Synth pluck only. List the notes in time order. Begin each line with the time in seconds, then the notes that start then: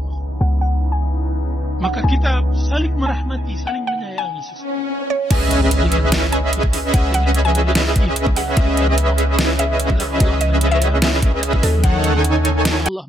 0.41 F#5
0.61 F#5
0.92 G#5
1.84 F#5
2.04 G#5
3.06 G#5
3.67 F#5
3.87 F#5
4.18 G#5
5.10 C#5
5.30 G#5
6.33 G#5
6.94 F#5
7.14 F#5
7.45 G#5
8.37 F#5
8.57 E5
9.59 E5
10.21 D#5
10.41 D#5
10.71 E5
11.63 A4
11.84 F#5